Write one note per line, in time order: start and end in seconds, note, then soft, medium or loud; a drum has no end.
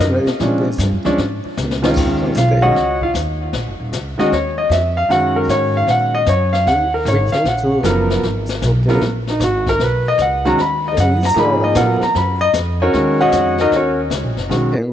0.00 0.24 F#2 loud
0.00 snare medium
0.00 hi-hat pedal medium
0.25 muted upright bass stroke soft
0.25 snare soft
0.40 0.78 A#2 medium
0.40 0.63 F3 medium
0.40 0.64 G#3 medium
0.40 0.64 C#4 medium
0.40 0.64 D4 medium
0.40 brush sweep medium
0.40 snare medium
0.78 0.93 G2 loud
0.78 snare medium
0.78 hi-hat pedal medium
0.92 1.04 F2 medium
1.05 1.17 D2 medium
1.05 1.17 F3 medium
1.05 1.17 G#3 medium
1.05 1.17 C#4 medium
1.05 1.17 D4 loud
1.05 snare soft
1.18 1.42 G#2 medium
1.18 brush sweep soft
1.18 snare soft
1.45 muted upright bass stroke soft
1.57 1.95 C#2 loud
1.57 snare medium
1.57 hi-hat pedal medium
1.71 snare medium
1.82 2.33 D#3 medium
1.82 2.33 G#3 medium
1.82 2.33 C#4 medium
1.82 2.34 F4 medium
1.82 snare loud
1.96 2.34 D#2 medium
1.96 brush sweep soft
1.96 kick medium
1.96 snare soft
1.96 crash medium
2.35 2.73 B1 loud
2.35 2.63 F4 medium
2.35 2.62 F5 medium
2.35 snare medium
2.35 hi-hat pedal medium
2.62 2.74 D#3 medium
2.62 2.74 G#3 medium
2.62 2.74 C#4 medium
2.62 2.98 F#4 medium
2.62 2.98 C#5 medium
2.62 2.98 D#5 medium
2.62 2.98 F#5 loud
2.75 3.13 C#2 medium
2.75 brush sweep soft
2.75 snare soft
3.01 3.10 F4 medium
3.01 3.10 F5 medium
3.01 kick medium
3.14 3.52 D#2 medium
3.14 snare medium
3.14 hi-hat pedal medium
3.53 3.67 A#1 medium
3.53 brush sweep medium
3.53 snare medium
3.67 3.79 F#1 medium
3.80 3.92 D#1 medium
3.93 4.17 C#2 medium
3.93 snare medium
3.93 hi-hat pedal medium
4.18 4.30 D#3 medium
4.18 4.30 G#3 medium
4.18 4.31 C#4 medium
4.18 4.31 F#4 medium
4.18 4.32 D#5 medium
4.18 muted upright bass stroke soft
4.18 snare soft
4.32 4.69 D#2 medium
4.32 4.58 C#5 medium
4.32 brush sweep medium
4.32 snare soft
4.58 4.71 D#5 medium
4.69 5.08 F2 loud
4.69 4.96 E5 medium
4.69 snare medium
4.69 hi-hat pedal medium
4.97 5.10 F5 loud
5.08 5.47 F#2 medium
5.08 6.19 D#3 medium
5.08 6.19 G#3 medium
5.08 6.19 C#4 medium
5.08 6.20 F#4 medium
5.08 5.36 F#5 loud
5.08 brush sweep medium
5.08 snare soft
5.36 5.49 A#4 medium
5.48 5.86 G#2 medium
5.48 5.75 C#5 loud
5.48 snare medium
5.48 hi-hat pedal medium
5.77 5.89 F5 loud
5.87 6.25 A#2 medium
5.87 6.14 F#5 loud
5.87 brush sweep medium
5.87 snare soft
6.15 6.27 D#5 loud
6.26 6.65 F#2 loud
6.26 6.53 C#5 medium
6.26 snare medium
6.26 hi-hat pedal medium
6.53 6.66 F5 loud
6.53 snare soft
6.66 7.04 D#2 medium
6.66 6.92 F#5 loud
6.66 brush sweep medium
6.66 snare medium
6.94 7.06 A#4 medium
7.05 7.29 G#1 loud
7.05 7.32 C#5 medium
7.05 snare medium
7.05 hi-hat pedal medium
7.32 7.45 F5 medium
7.32 muted upright bass stroke soft
7.32 snare soft
7.44 7.82 A#1 medium
7.44 brush sweep medium
7.44 snare soft
7.48 8.21 F#5 medium
7.83 8.21 F#1 medium
7.83 8.23 F3 medium
7.83 8.23 F#3 medium
7.83 8.23 B3 medium
7.83 8.24 A#4 medium
7.83 snare medium
7.83 hi-hat pedal medium
8.10 snare soft
8.23 8.61 G#1 medium
8.23 brush sweep medium
8.23 snare medium
8.49 snare medium
8.62 9.00 B1 medium
8.62 snare medium
8.62 hi-hat pedal medium
8.88 9.00 F#3 medium
8.88 9.00 B3 medium
8.88 9.00 F4 medium
8.88 9.01 A#4 medium
8.88 snare soft
9.01 9.39 A#1 medium
9.01 brush sweep soft
9.01 snare soft
9.27 9.41 D#4 medium
9.27 snare soft
9.40 9.77 G#1 loud
9.40 snare medium
9.40 hi-hat pedal medium
9.44 9.67 F#4 medium
9.67 9.81 A#4 loud
9.67 kick medium
9.67 snare soft
9.78 10.17 B1 medium
9.78 brush sweep medium
9.78 snare medium
9.83 10.06 B4 medium
10.08 10.20 D#5 loud
10.18 10.56 C#2 loud
10.18 snare medium
10.18 hi-hat pedal medium
10.22 10.46 F#5 medium
10.45 10.57 D#3 medium
10.45 10.57 G#3 medium
10.45 10.57 C#4 medium
10.45 10.57 F#4 medium
10.45 10.59 A#5 loud
10.45 snare soft
10.57 10.96 D#2 medium
10.57 10.85 B5 loud
10.57 brush sweep medium
10.57 snare soft
10.88 10.99 D#5 medium
10.97 11.35 F#2 loud
10.97 11.24 F#5 medium
10.97 snare medium
10.97 hi-hat pedal medium
11.23 11.33 A#5 loud
11.23 snare soft
11.34 11.74 G#2 medium
11.34 11.74 F3 medium
11.34 11.74 A#3 medium
11.34 11.74 D#4 medium
11.34 11.74 G#4 medium
11.34 11.37 A#5 medium
11.34 brush sweep medium
11.34 snare medium
11.39 11.63 B5 loud
11.64 11.76 D#5 medium
11.75 11.99 A#2 loud
11.75 11.99 F#3 medium
11.75 11.99 B3 medium
11.75 11.99 F4 medium
11.75 12.00 A#4 medium
11.75 12.01 F#5 medium
11.75 snare medium
11.75 hi-hat pedal medium
12.01 12.15 A#5 loud
12.01 muted upright bass stroke soft
12.01 snare soft
12.14 12.53 F#2 medium
12.14 12.41 B5 medium
12.14 brush sweep medium
12.14 snare medium
12.41 12.49 D#5 loud
12.53 12.92 F2 loud
12.53 snare medium
12.53 hi-hat pedal medium
12.82 12.92 C#4 medium
12.82 12.93 F#4 medium
12.82 13.18 A#4 medium
12.82 13.17 C#5 medium
12.93 13.31 D#2 medium
12.93 13.53 D#3 medium
12.93 13.53 G#3 medium
12.93 13.53 C#4 medium
12.93 13.20 F#4 medium
12.93 brush sweep soft
12.93 snare medium
13.21 13.57 F#4 medium
13.21 13.56 C#5 medium
13.21 13.57 D#5 medium
13.21 13.56 F#5 loud
13.32 13.70 F2 loud
13.32 snare medium
13.32 hi-hat pedal medium
13.58 13.72 D#4 medium
13.58 13.72 F#4 medium
13.58 13.72 A#4 medium
13.58 13.72 D#5 loud
13.58 snare soft
13.71 14.09 D#2 medium
13.71 brush sweep soft
13.71 snare soft
13.75 13.99 C#4 medium
13.75 13.98 F#4 medium
13.75 13.99 A#4 medium
13.75 13.99 C#5 medium
14.10 14.24 C#2 loud
14.10 snare medium
14.10 hi-hat pedal medium
14.24 14.36 A#1 medium
14.36 14.48 F#1 medium
14.36 snare soft
14.49 14.77 B1 medium
14.49 14.73 D#3 medium
14.49 14.73 G#3 medium
14.49 14.73 C#4 soft
14.49 14.73 F#4 medium
14.49 brush sweep soft
14.49 snare medium